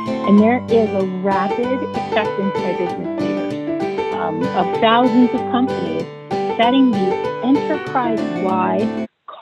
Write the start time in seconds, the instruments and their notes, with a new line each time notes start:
Already playing: steel-string acoustic guitar A2, upright piano C6
0.06 steel-string acoustic guitar D3 A3 C4 F#4
0.24 steel-string acoustic guitar C4 F#4, upright piano C6
0.37 steel-string acoustic guitar G2, upright piano B5
0.68 steel-string acoustic guitar D3 G3 B3 G4
0.86 steel-string acoustic guitar B3 G4
1.00 steel-string acoustic guitar D3
1.31 steel-string acoustic guitar D3 G3 B3 G4, upright piano G4
1.49 steel-string acoustic guitar B3 G4, upright piano A4
1.63 steel-string acoustic guitar G2, upright piano B4
1.94 steel-string acoustic guitar D3 G3 B3 G4, upright piano G4
2.12 steel-string acoustic guitar B3 G4, upright piano A4
2.25 steel-string acoustic guitar D3, upright piano B4
2.43 upright piano B4
2.55 steel-string acoustic guitar D3 G3 B3 G4, upright piano A4
2.75 steel-string acoustic guitar B3 G4
2.86 steel-string acoustic guitar G2, upright piano G4
3.04 upright piano E4
3.18 steel-string acoustic guitar D3 G3 B3 G4, upright piano D4
3.37 steel-string acoustic guitar B3 G4
3.50 steel-string acoustic guitar D3
3.67 upright piano E4
3.80 steel-string acoustic guitar D3 G3 B3 G4, upright piano G4
3.98 steel-string acoustic guitar B3 G4, upright piano A4
4.12 steel-string acoustic guitar G2
4.41 steel-string acoustic guitar D3 G3 B3 G4, upright piano B4
4.59 upright piano G4, steel-string acoustic guitar G4
4.63 steel-string acoustic guitar B3
4.73 steel-string acoustic guitar D3, upright piano A4
4.91 upright piano B4
5.03 steel-string acoustic guitar D3 G3 B3, upright piano A4
5.07 steel-string acoustic guitar G4
5.22 steel-string acoustic guitar G4, upright piano A4
5.26 steel-string acoustic guitar B3
5.35 steel-string acoustic guitar G2, upright piano G4
5.67 steel-string acoustic guitar D3 G3 B3 G4, upright piano B4
5.86 steel-string acoustic guitar B3 G4
5.99 steel-string acoustic guitar D3
6.31 steel-string acoustic guitar D3 G3 B3 G4, upright piano G4
6.49 steel-string acoustic guitar B3 G4, upright piano A4
6.62 steel-string acoustic guitar G2, upright piano B4
6.93 steel-string acoustic guitar D3 G3 B3 G4, upright piano G4
7.10 steel-string acoustic guitar B3 G4, upright piano A4
7.24 steel-string acoustic guitar D3, upright piano B4
7.55 steel-string acoustic guitar D3 G3 B3 G4, upright piano A4
7.73 steel-string acoustic guitar B3 G4, upright piano F#4
7.86 steel-string acoustic guitar D3
8.04 upright piano E4
8.17 steel-string acoustic guitar D3 A3 C4 F#4, upright piano D4
8.36 steel-string acoustic guitar C4 F#4
8.49 steel-string acoustic guitar A2
8.79 steel-string acoustic guitar D3 A3 C4 F#4
8.97 steel-string acoustic guitar C4 F#4